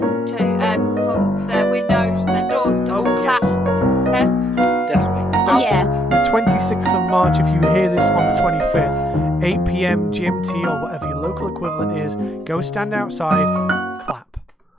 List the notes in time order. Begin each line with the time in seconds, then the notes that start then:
0.01 A#2 C#4 A#4 C#5
0.39 F#2 A#3 G#4 B4
0.62 A#4 C#5
0.75 G#2 B3
0.97 B4 D#5
1.14 G1 G2
1.52 G3 B3 F4 B4 D5
1.89 F#1 F#2 C#5 E5
2.27 A#3 C#4 F#4 C#5 F#5
2.49 B4 D#5
2.65 B1 B2
3.04 B3 D#4 F#4 A#4 C#5
3.42 F#1 F#2 F#4 B4
3.66 A#4 C#5
3.81 C2 C3
4.06 B4 D#5
4.19 B1 B2
4.57 B3 D#4 F#4 B4 F5
4.94 F#1 F#2 C#5 F#5
5.33 A#3 C#4 F#4 F#5 A#5
5.54 D#5 F#5
5.71 C#2 C#3
6.11 B3 C#4 G#4 C#5 F5
6.47 F#1 F#2 C#5 F#5
6.86 A#3 C#4 F#4 F#5 A#5
7.08 D#5 F#5
7.22 D#2 D#3
7.61 A#3 C#4 G4 A#4 D#5
7.97 G#1 G#2 C#5 F5
8.19 D#5 F#5
8.37 G#3 C4 G#4 C#5 F5
8.60 C5 D#5
8.74 C#2 C#3 C#5 F5
9.14 D#2 D#3
9.51 F2 F3
9.88 G#2 G#3
10.26 F#2 A#4 A#5
10.48 C#5 C#6
10.63 A#3 C#4 F#4 F5 C#6 F6
11.01 D#2 D#5 D#6
11.24 B4 B5
11.39 A#3 C#4 G4 A#4 A#5
11.64 D#5 C6 D#6
11.79 G#2
12.18 G#3 C4 F#4
12.56 C#3
12.94 B3 C#4 F4
13.31 F#2 D#5 D#6
13.56 C#5 C#6
13.69 A#3 C#4 F#4 F#5 C#6 F#6
14.08 B2 D#6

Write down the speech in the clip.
to um from their windows and their doors to oh all clap. yes, Yes. Definitely. So- yeah, the 26th of March. If you hear this on the 25th, 8 p.m. GMT or whatever your local equivalent is, go stand outside, clap,